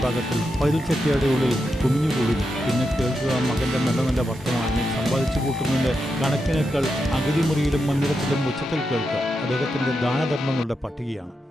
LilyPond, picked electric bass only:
\new Staff \with { instrumentName = "Picked electric bass" } { \clef bass \time 4/4 \key a \major \tempo 4 = 203 a,,8 e,8 a,,8 a,,8 e,,8 a,,8 e,4 | a,,8 a,,8 a,,8 a,,8 e,8 fis,,8 a,,8 a,,8 | g,,8 d,8 g,,8 g,,8 d,8 g,,8 d,4 | a,,8 a,,8 a,,8 a,,8 e,8 fis,,8 a,,8 a,,8 |
a,,8 e,8 a,,8 a,,8 e,,8 a,,8 e,4 | a,,8 a,,8 a,,8 a,,8 e,8 fis,,8 a,,8 a,,8 | g,,8 d,8 g,,8 g,,8 d,8 g,,8 gis,,4 | r1 |
r1 | }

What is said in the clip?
പാകത്തിൽ പതിൽ ചെട്ടിയുടെ ഉള്ളിൽ കുമിഞ്ഞുകൂടുന്നു. പിന്നെ കേൾക്കുക മകന്റെ നല്ല നല്ല വർത്തമാനങ്ങൾ സമ്പാദിച്ചു കൂട്ടുന്നതിന്റെ കണക്കിനേക്കാൾ അഗതിമുറിയിലും മന്ദിരത്തിലും ഉച്ചത്തിൽ കേൾക്കുക. അദ്ദേഹത്തിന്റെ ദാനധർമ്മങ്ങളുടെ പട്ടികയാണ്.